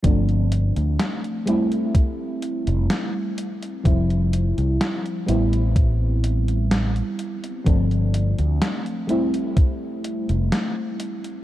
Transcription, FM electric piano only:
\new Staff \with { instrumentName = "FM electric piano" } { \time 4/4 \key f \lydian \tempo 4 = 63 <f a c' d'>4. <g a c' e'>2~ <g a c' e'>8 | <f g c' e'>4. <g b c' e'>2~ <g b c' e'>8 | <f a c' d'>4. <g a c' e'>2~ <g a c' e'>8 | }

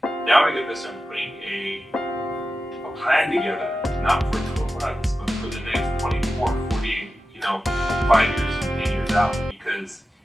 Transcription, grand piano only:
\new Staff \with { instrumentName = "Grand piano" } { \time 4/4 \key c \minor \tempo 4 = 126 << { r1 | r2 r8 g''8 f''8 ees''8 | r1 | r1 |
r1 | } \\ { <c' f' g' f''>1 | <c' f' g' f''>1 | <c' f' g' f''>1 | <c' f' g' f''>2 r2 |
<c' f' g' f''>8 <c' f' g' f''>2 r4. | } >> }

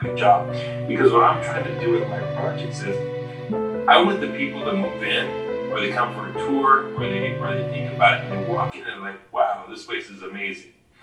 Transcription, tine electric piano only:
\new Staff \with { instrumentName = "Tine electric piano" } { \time 4/4 \key b \phrygian \tempo 4 = 138 <b, b fis' d''>1~ | <b, b fis' d''>1 | <a a' c'' e''>1~ | <a a' c'' e''>1 |
<b, b fis' d''>1 | }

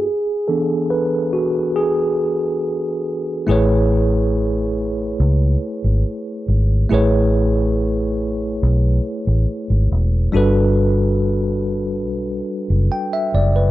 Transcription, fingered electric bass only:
\new Staff \with { instrumentName = "Fingered electric bass" } { \clef bass \time 4/4 \key a \major \tempo 4 = 70 r1 | a,,2 cis,8 r16 gis,,16 r8 gis,,8 | a,,2 b,,8 r16 a,,16 r16 gis,,16 e,,8 | g,,2 b,,8 r16 fis,,16 r8 fis,,8 | }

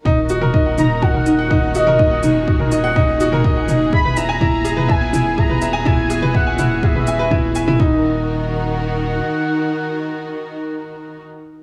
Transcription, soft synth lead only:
\new Staff \with { instrumentName = "Soft synth lead" } { \time 4/4 \key ees \phrygian \tempo 4 = 124 r4. bes''8 ges''4. ees''8~ | ees''4. r2 r8 | b''8 bes''4. gis''4 bes''4 | gis''4 ges''4 e''4. r8 |
ges''1~ | ges''1 | }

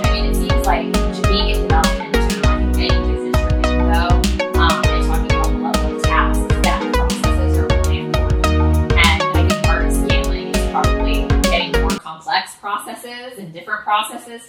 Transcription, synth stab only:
\new Staff \with { instrumentName = "Synth stab" } { \time 4/4 \key fis \mixolydian \tempo 4 = 100 <ais cis' fis' gis'>8. <ais cis' fis' gis'>8. <ais cis' fis' gis'>8 <ais cis' fis' gis'>8. <ais cis' fis' gis'>16 r8 <ais cis' fis' gis'>16 r16 | <b dis' fis' b'>8. <b dis' fis' b'>8. <b dis' fis' b'>8 <b dis' fis' b'>8. <b dis' fis' b'>16 r8 <b dis' fis' b'>16 r16 | <b dis' gis' ais'>8. <b dis' gis' ais'>8. <b dis' gis' ais'>8 <b dis' gis' ais'>8. <b dis' gis' ais'>16 r16 <b dis' gis' ais'>16 r8 | <ais dis' fis' ais'>8. <ais dis' fis' ais'>8. <ais dis' fis' ais'>8 <ais dis' fis' ais'>8. <ais dis' fis' ais'>16 r8 <ais dis' fis' ais'>16 r16 |
<ais cis' fis' gis'>8. <ais cis' fis' gis'>8. <ais cis' fis' gis'>8 <ais cis' fis' gis'>8. <ais cis' fis' gis'>16 r8 <ais cis' fis' gis'>16 r16 | }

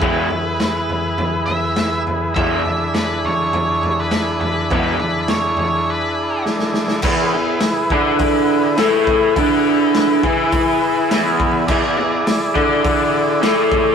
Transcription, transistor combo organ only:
\new Staff \with { instrumentName = "Transistor combo organ" } { \time 4/4 \key e \mixolydian \tempo 4 = 103 <e' gis' b'>1 | <d' e' gis'>1~ | <d' e' gis'>1 | <e' gis' b'>1~ |
<e' gis' b'>1 | <e' gis' d''>1 | }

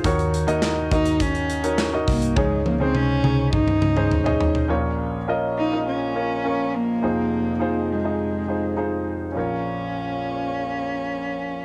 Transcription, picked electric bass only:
\new Staff \with { instrumentName = "Picked electric bass" } { \clef bass \time 4/4 \key bes \minor \tempo 4 = 103 ees,8. ees,8. ees,2 c,8 | des,8. des,8. des,4 des,4. | r1 | r1 |
r1 | }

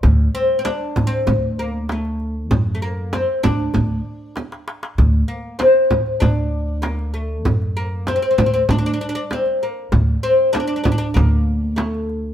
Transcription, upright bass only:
\new Staff \with { instrumentName = "Upright bass" } { \clef bass \time 4/4 \tempo 4 = 97 d,8 r4. d,2 | fis,4. d,8 d,8 r4. | d,8 r4. d,2 | fis,4. d,8 d,8 r4. |
d,8 r4. d,2 | }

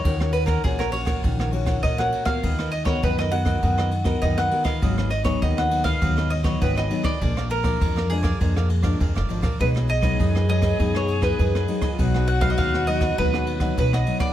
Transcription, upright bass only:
\new Staff \with { instrumentName = "Upright bass" } { \clef bass \time 4/4 \key ees \minor \tempo 4 = 100 ees,4 bes,,4 bes,,4 bes,,8 r8 | dis,4 fis,4 fis,4 fis,8 r8 | aes,,4 ees,4 ees,4 aes,,8 r8 | bes,,4 f,4 f,4 f,16 f,,16 aes,,16 bes,,16 |
b,,4 fis,4 fis,4 fis,8 r8 | b,,4 dis,4 dis,4 b,,8 r8 | }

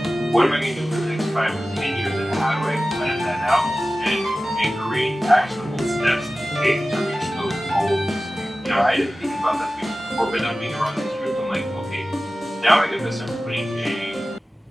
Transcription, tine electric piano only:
\new Staff \with { instrumentName = "Tine electric piano" } { \clef bass \time 5/4 \key d \phrygian \tempo 4 = 104 ees,16 ees,4 ees4~ ees16 g,8 r16 g,16 g,8 ees4 | d,16 f,4 d,4~ d,16 d,8 a,8 d8 r16 c,8 d16 | d,16 d,4 d4~ d16 f,8 r16 f,16 g,8 f,8 d,8 | d,16 f,4 d,4~ d,16 d,8 a,8 d8 r16 c,8 d,16 |
g,16 g,4 g4~ g16 bes,8 r16 bes,16 bes,8 g4 | }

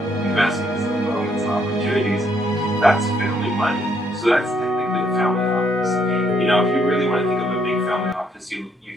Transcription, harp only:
\new Staff \with { instrumentName = "Harp" } { \time 4/4 \key gis \minor \tempo 4 = 60 <gis, dis'>16 dis16 gis16 dis'16 b'8 b'16 dis'16 gis,16 dis16 gis16 dis'16 b'16 gis'16 b'16 dis'16 | \key b \major b,16 b16 fis16 b'16 dis''16 b'16 fis16 b16 b,16 fis16 b16 b'16 dis''16 b'16 fis16 b16 | }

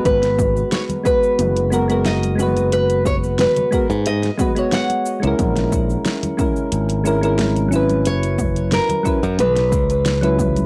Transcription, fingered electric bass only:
\new Staff \with { instrumentName = "Fingered electric bass" } { \clef bass \time 4/4 \key gis \minor \tempo 4 = 90 gis,,8. r4 r16 fis,,2~ | fis,,4 r8. gis,8 r4. cis,16 | ais,,8. r4 r16 gis,,2 | fis,,4 r8. fis,16 b,,8 cis,4~ cis,16 r16 | }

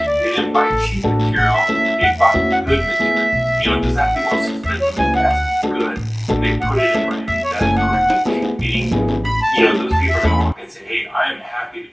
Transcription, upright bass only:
\new Staff \with { instrumentName = "Upright bass" } { \clef bass \time 4/4 \key a \major \tempo 4 = 182 d,8 r4. a,,4 a,,4 | a,,8 r4. e,4 e,4 | e,,8 r4. b,,4 cis,8 b,,8 | a,,8 r4. e,4 cis,4 |
d,8 r4. a,,4 a,,4 | a,,8 r4. e,4 fis,,4 | e,,8 r4. b,,4 gis,,4 | a,,8 r4. e,4 e,4 | }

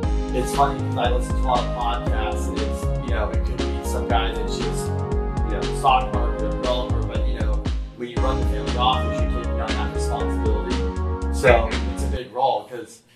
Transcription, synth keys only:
\new Staff \with { instrumentName = "Synth keys" } { \time 4/4 \key des \major \tempo 4 = 118 <c' ees' aes'>1 | <des' f' aes'>2. <des' f' aes'>4 | <des' ges' bes'>1 | <c' ees' aes'>2. r4 |
<des' ees' aes'>1 | <des' ges' bes'>1 | }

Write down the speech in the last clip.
it's funny because I listen to a lot of podcasts and it's, you know, it could be some guy that's just, you know, the stock market or developer, but, you know, when you run the family office, you're taking on that responsibility. So it's a big role because